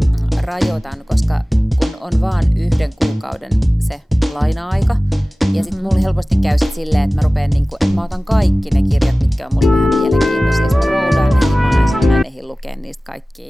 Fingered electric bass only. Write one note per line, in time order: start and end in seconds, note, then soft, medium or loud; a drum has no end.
0.02 0.42 A1 loud
0.62 0.78 A2 loud
0.92 muted fingered electric bass stroke soft
1.12 1.20 A2 medium
1.22 1.38 A1 medium
1.52 1.68 A2 loud
2.12 2.28 A2 medium
2.32 2.40 G1 medium
2.42 2.82 A1 loud
3.02 3.18 A2 medium
3.32 muted fingered electric bass stroke soft
3.52 3.60 A2 medium
3.62 3.87 A1 medium
4.12 4.20 A1 medium
4.41 4.50 A2 loud
4.72 4.80 F1 medium
4.82 5.22 G1 loud
5.42 5.58 G2 loud
5.72 muted fingered electric bass stroke soft
5.91 6.00 G2 loud
6.02 6.18 G1 medium
6.32 6.48 G2 loud
6.92 7.08 G2 medium
7.12 7.20 F1 medium
7.22 7.62 G1 loud
7.82 7.98 G2 loud
8.12 muted fingered electric bass stroke soft
8.31 8.40 G2 medium
8.42 8.58 G2 loud
8.72 8.88 G2 medium
8.91 9.00 G1 medium
9.02 9.18 B1 medium
9.21 9.30 G1 medium
9.52 9.60 A1 medium
9.62 9.86 A1 loud
10.12 10.20 G1 medium
10.22 muted fingered electric bass stroke medium
10.42 10.66 A1 medium
11.12 11.36 C2 medium
11.42 11.66 G1 loud
11.72 11.88 A1 loud
12.02 12.23 A1 loud